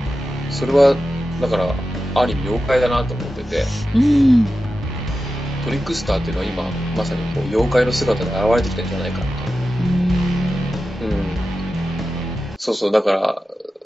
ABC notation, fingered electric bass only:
X:1
M:4/4
L:1/8
Q:"Swing" 1/4=96
K:C#m
V:1 name="Fingered electric bass" clef=bass
C,,,2 E,,,3 F,,,2 C,,,- | C,,, B,,, C,,, G,,, G,,,3 C,,, | C,,,2 C,,, E,,, F,,, E,,,2 C,,, | C,,,2 E,,, F,,,2 C,,, B,,, C,,, |
C,,,2 C,,, E,,, F,,, E,,,2 C,,, |]